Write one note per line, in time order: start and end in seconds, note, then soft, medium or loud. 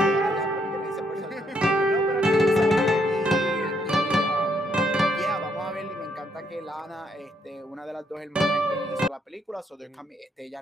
0.00 1.61 G4 medium
0.00 1.63 G4 medium
0.00 1.55 A4 medium
0.00 0.45 C5 medium
0.00 0.84 C5 soft
0.18 0.31 G#4 medium
0.31 1.87 A4 medium
1.55 2.22 A4 soft
1.61 3.65 G4 medium
1.61 3.67 G4 medium
2.23 4.13 A4 medium
2.23 2.33 A4 medium
2.33 2.39 A4 soft
2.40 2.47 A4 medium
2.47 2.56 A4 soft
2.56 2.62 A4 medium
2.62 2.71 A4 soft
2.71 2.77 A4 medium
2.77 2.87 A4 medium
2.77 3.31 C5 medium
2.88 3.69 A4 medium
3.25 4.73 C5 medium
3.31 3.69 C5 medium
3.69 4.77 A4 medium
3.89 4.10 D5 medium
3.93 4.13 D5 medium
4.10 4.93 D5 medium
4.10 4.99 D5 medium
4.74 6.45 C5 medium
4.74 6.49 C5 medium
4.94 7.46 D5 medium
4.99 7.48 D5 medium
8.36 8.74 D5 medium
8.40 8.77 D5 medium
8.74 8.99 C5 medium
8.74 9.02 C5 medium
8.99 9.08 C5 medium